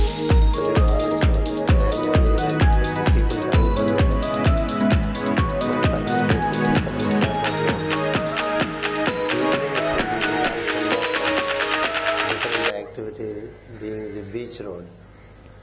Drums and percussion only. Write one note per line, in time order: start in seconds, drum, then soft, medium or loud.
0.07 open hi-hat loud
0.19 closed hi-hat soft
0.30 kick loud
0.30 clap soft
0.30 closed hi-hat medium
0.42 closed hi-hat soft
0.53 open hi-hat loud
0.65 closed hi-hat soft
0.76 kick loud
0.76 clap soft
0.76 closed hi-hat medium
0.88 open hi-hat medium
0.99 open hi-hat medium
1.11 closed hi-hat soft
1.23 kick loud
1.23 clap medium
1.23 closed hi-hat medium
1.34 closed hi-hat soft
1.46 open hi-hat loud
1.57 closed hi-hat soft
1.69 kick loud
1.69 clap medium
1.69 closed hi-hat medium
1.80 closed hi-hat soft
1.92 open hi-hat loud
2.03 closed hi-hat soft
2.15 kick loud
2.15 clap medium
2.15 closed hi-hat medium
2.26 closed hi-hat soft
2.38 open hi-hat loud
2.49 closed hi-hat soft
2.61 kick loud
2.61 clap medium
2.61 closed hi-hat medium
2.73 closed hi-hat soft
2.84 open hi-hat loud
2.96 closed hi-hat soft
3.07 kick loud
3.07 clap medium
3.07 closed hi-hat medium
3.19 closed hi-hat soft
3.30 open hi-hat loud
3.42 closed hi-hat soft
3.53 kick loud
3.53 clap medium
3.53 closed hi-hat medium
3.65 closed hi-hat soft
3.76 open hi-hat loud
3.88 closed hi-hat soft
3.99 kick loud
3.99 clap medium
3.99 closed hi-hat medium
4.11 closed hi-hat soft
4.22 open hi-hat loud
4.34 closed hi-hat soft
4.46 kick loud
4.46 clap medium
4.46 closed hi-hat medium
4.57 open hi-hat medium
4.69 open hi-hat loud
4.80 closed hi-hat soft
4.92 kick loud
4.92 clap medium
4.92 closed hi-hat medium
5.03 closed hi-hat soft
5.15 open hi-hat loud
5.26 closed hi-hat soft
5.38 kick loud
5.38 clap medium
5.38 closed hi-hat medium
5.49 closed hi-hat soft
5.61 open hi-hat loud
5.73 closed hi-hat soft
5.84 kick loud
5.84 clap medium
5.84 closed hi-hat medium
5.96 closed hi-hat soft
6.07 open hi-hat loud
6.19 closed hi-hat soft
6.30 kick loud
6.30 clap medium
6.30 closed hi-hat medium
6.42 closed hi-hat soft
6.53 open hi-hat loud
6.65 closed hi-hat soft
6.76 kick loud
6.76 clap medium
6.76 closed hi-hat medium
6.88 closed hi-hat soft
6.99 open hi-hat loud
7.11 closed hi-hat soft
7.23 kick loud
7.23 clap medium
7.23 closed hi-hat medium
7.23 tambourine soft
7.34 closed hi-hat soft
7.34 tambourine soft
7.46 clap medium
7.46 open hi-hat loud
7.46 tambourine medium
7.57 closed hi-hat soft
7.57 tambourine soft
7.69 kick loud
7.69 clap medium
7.69 closed hi-hat medium
7.69 tambourine soft
7.80 closed hi-hat soft
7.80 tambourine soft
7.92 clap medium
7.92 open hi-hat loud
7.92 tambourine medium
8.03 closed hi-hat soft
8.03 tambourine soft
8.15 kick loud
8.15 clap medium
8.15 closed hi-hat medium
8.15 tambourine soft
8.26 open hi-hat medium
8.26 tambourine soft
8.38 clap medium
8.38 open hi-hat loud
8.38 tambourine medium
8.49 closed hi-hat soft
8.49 tambourine soft
8.61 kick loud
8.61 clap medium
8.61 closed hi-hat medium
8.61 tambourine soft
8.73 closed hi-hat soft
8.73 tambourine soft
8.84 clap medium
8.84 open hi-hat loud
8.84 tambourine medium
8.96 closed hi-hat soft
8.96 tambourine soft
9.07 kick loud
9.07 clap medium
9.07 closed hi-hat medium
9.07 tambourine soft
9.19 closed hi-hat soft
9.19 tambourine soft
9.30 clap medium
9.30 open hi-hat loud
9.30 tambourine medium
9.42 closed hi-hat soft
9.42 tambourine soft
9.53 kick loud
9.53 clap medium
9.53 closed hi-hat medium
9.53 tambourine soft
9.65 closed hi-hat soft
9.65 tambourine soft
9.76 clap medium
9.76 open hi-hat loud
9.76 tambourine medium
9.88 closed hi-hat soft
9.88 tambourine soft
9.99 kick loud
9.99 clap medium
9.99 closed hi-hat medium
9.99 tambourine soft
10.11 closed hi-hat soft
10.11 tambourine soft
10.23 clap medium
10.23 open hi-hat loud
10.23 tambourine medium
10.34 closed hi-hat soft
10.34 tambourine soft
10.46 kick loud
10.46 clap medium
10.46 closed hi-hat medium
10.46 tambourine soft
10.57 closed hi-hat soft
10.57 tambourine soft
10.69 clap medium
10.69 open hi-hat loud
10.69 tambourine medium
10.80 closed hi-hat soft
10.80 tambourine soft
10.92 kick loud
10.92 clap loud
10.92 closed hi-hat medium
10.92 tambourine soft
11.03 clap medium
11.03 closed hi-hat soft
11.03 tambourine soft
11.15 clap medium
11.15 open hi-hat loud
11.15 tambourine medium
11.26 clap medium
11.26 closed hi-hat soft
11.26 tambourine soft
11.38 kick loud
11.38 clap medium
11.38 closed hi-hat medium
11.38 tambourine soft
11.49 clap medium
11.49 closed hi-hat soft
11.49 tambourine soft
11.61 clap medium
11.61 open hi-hat medium
11.61 tambourine medium
11.73 clap medium
11.73 closed hi-hat soft
11.73 tambourine soft
11.84 kick loud
11.84 clap loud
11.84 closed hi-hat medium
11.84 tambourine soft
11.96 clap medium
11.96 open hi-hat medium
11.96 tambourine soft
12.07 clap medium
12.07 open hi-hat loud
12.07 tambourine medium
12.19 clap medium
12.19 closed hi-hat soft
12.19 tambourine soft
12.30 kick loud
12.30 clap loud
12.30 closed hi-hat medium
12.30 tambourine soft
12.42 clap medium
12.42 closed hi-hat soft
12.42 tambourine soft
12.53 clap loud
12.53 open hi-hat loud
12.53 tambourine medium
12.65 clap medium
12.65 closed hi-hat soft
12.65 tambourine soft